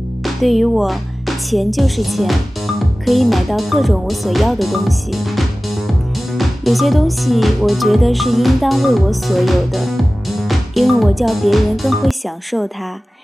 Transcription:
Already playing: B1
0.25 snare
0.90 snare
1.28 snare
1.79 G#1, kick, crash
2.04 G#2, open hi-hat
2.18 G#2
2.30 G#1, kick, snare
2.56 G#2, open hi-hat
2.69 G#2, high woodblock
2.81 G#1, kick
3.07 G#2, open hi-hat
3.20 G#2
3.33 G#1, kick, snare
3.58 G#2, open hi-hat
3.72 G#2, high woodblock
3.84 G#1, kick
4.10 G#2, open hi-hat
4.23 G#2
4.35 G#1, kick, snare
4.61 G#2, open hi-hat
4.74 G#2, high woodblock
4.87 G#1, kick
5.12 G#2, open hi-hat
5.25 G#2, snare
5.38 G#1, kick, snare
5.63 G#2, open hi-hat
5.77 G#2
5.89 B1, kick
6.15 B2, open hi-hat
6.28 B2
6.40 B1, kick, snare
6.66 B2, open hi-hat
6.79 B2, high woodblock
6.92 B1, kick
7.17 B2, open hi-hat
7.30 B2
7.43 B1, kick, snare
7.68 B2, open hi-hat
7.82 B2, high woodblock
7.94 B1, kick
8.20 B2, open hi-hat, high woodblock
8.33 B2
8.45 B1, kick, snare
8.71 B2, open hi-hat
8.84 B2, high woodblock
8.97 B1, kick
9.22 B2, open hi-hat
9.35 B2, snare
9.48 B1, kick, snare
9.73 B2, open hi-hat
9.87 B2
9.99 G#1, kick
10.25 G#2, open hi-hat
10.38 G#2
10.51 G#1, kick, snare
10.76 G#2, open hi-hat
10.89 G#2, high woodblock
11.02 G#1, kick
11.28 G#2, open hi-hat
11.41 G#2
11.53 G#1, kick, snare
11.79 G#2, open hi-hat
11.92 G#2, high woodblock
12.04 G#1, kick

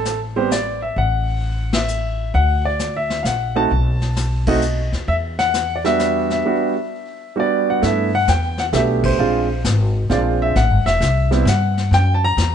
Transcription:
Already playing: A1 A4
0.05 snare, hi-hat pedal
0.36 G3 B3 C4 G4 C5
0.51 D5, snare, hi-hat pedal
0.82 E5
0.96 A1 F#5, brush sweep
1.73 E5, snare, ride
1.88 hi-hat pedal
2.34 D2 F#5, brush sweep
2.65 D5
2.79 snare, hi-hat pedal
2.96 E5
3.10 snare
3.23 A#1 F5 F#5, snare, hi-hat pedal
3.56 A3 C4 D#4 F#4 A5
3.71 B1, brush sweep
4.01 snare
4.16 snare, hi-hat pedal
4.47 A3 C4 D#4 F#4 D#5, kick, ride
4.62 hi-hat pedal
4.92 D#2, snare
5.08 E2 E5, brush sweep
5.39 F#5, snare
5.54 snare, hi-hat pedal
5.76 D5
5.84 G3 B3 D4 F#4 E5, snare
5.99 snare, hi-hat pedal
6.30 E5, snare
6.46 G3 B3 D4 F#4
7.36 G3 B3 D4 F#4 D5
7.70 F#5
7.82 G2 A3 B3 D4 E4 E5, brush sweep, snare
8.15 F#5
8.28 E2 G5, snare, hi-hat pedal
8.58 F#5, snare
8.73 B1 A3 B3 D4 G4 E5, snare, hi-hat pedal
9.04 C5, kick, crash
9.18 A#1 G#3 C4 D4 F4, brush sweep
9.64 G#1, snare, hi-hat pedal
10.09 A#1 G#3 C4 D4 F4 D5, snare
10.42 E5
10.56 A1 F#5, brush sweep, snare
10.70 G1
10.85 E1 E5, snare
11.00 C2, snare, hi-hat pedal
11.31 G3 B3 C4 E4, snare
11.43 G2 E5
11.47 F#5, snare, hi-hat pedal
11.78 snare
11.91 F#2 G5, brush sweep, snare
12.14 A5
12.24 A#5
12.37 E2, snare, hi-hat pedal

